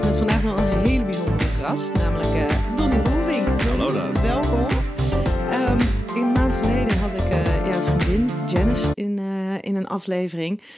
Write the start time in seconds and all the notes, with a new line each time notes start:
Already playing: D3 A3 D4 F4 A4 D5, downlifter
0.03 D2 D3, open hi-hat, tambourine
0.30 D3, kick, snare, clap, closed hi-hat, tambourine
0.44 A3
0.58 G1 D3 G3 A3 D4 G4 A4 D5, open hi-hat, tambourine
0.72 G#1 G4
0.85 G1 D3, kick, closed hi-hat, tambourine
0.99 D3
1.13 open hi-hat, tambourine
1.27 A1 D3
1.40 A1 D3, kick, snare, clap, closed hi-hat, tambourine
1.68 D3, open hi-hat, tambourine
1.95 G1 D3 A3 D4 G4 A4 D5, kick, closed hi-hat, tambourine
2.09 D3
2.23 A1 D3, open hi-hat, tambourine
2.51 G2 D3, kick, snare, clap, closed hi-hat, tambourine
2.64 A3
2.78 G1 D3 F5, open hi-hat, tambourine
2.91 C#2 G4 A4 D5
3.05 C2 C3 D3 C4 D4 G4 C5 D5, kick, closed hi-hat, tambourine
3.19 D3
3.33 open hi-hat, tambourine
3.47 C2 D3
3.60 C2 D3, kick, snare, clap, closed hi-hat, tambourine
3.88 D3, open hi-hat, tambourine
4.15 C2 D3 C4 D4 G4 C5 E5, kick, closed hi-hat, tambourine
4.29 D3
4.43 C2 D3, open hi-hat, tambourine
4.71 C3 D3, kick, snare, clap, closed hi-hat, tambourine
4.84 C4
4.98 C2 D3, open hi-hat, tambourine
5.12 F#1 G4 C5 D5
5.26 F1 F3 G3 A3 C4 F4 G4 A4 C5, kick, closed hi-hat, tambourine
5.39 F3
5.53 open hi-hat, tambourine
5.67 G1 F3
5.81 G1 F3, kick, snare, clap, closed hi-hat, tambourine
6.08 F3 C6, open hi-hat, tambourine
6.22 G5
6.36 F1 F3 C4 F4 G4 A4 C5 A5, kick, closed hi-hat, tambourine
6.49 F3 G5
6.63 G1 F3 G5, open hi-hat, tambourine
6.91 F2 F3 F5, kick, snare, clap, closed hi-hat, tambourine
7.05 C4 E5
7.18 F1 F3 D5, open hi-hat, tambourine
7.32 D#2 G4 A4 C5
7.46 D2 D3 F3 A3 D4 F4 A4 D5, kick, closed hi-hat, tambourine
7.60 F3
7.73 open hi-hat, tambourine
7.87 D2 F3
8.01 D2 F3, kick, snare, clap, closed hi-hat, tambourine
8.28 F3, open hi-hat, tambourine
8.56 D2 F3 A3 D4 F4 A4 D5, kick, closed hi-hat, tambourine
8.70 F3
8.83 D2 F3, open hi-hat, tambourine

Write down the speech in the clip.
Met vandaag wel een hele bijzondere gast, namelijk eh Donny Roelvink. Donny, Hallo daar. Welkom. Ehm, een maand geleden had ik eh, jouw vriendin Janice in, eh, in een aflevering.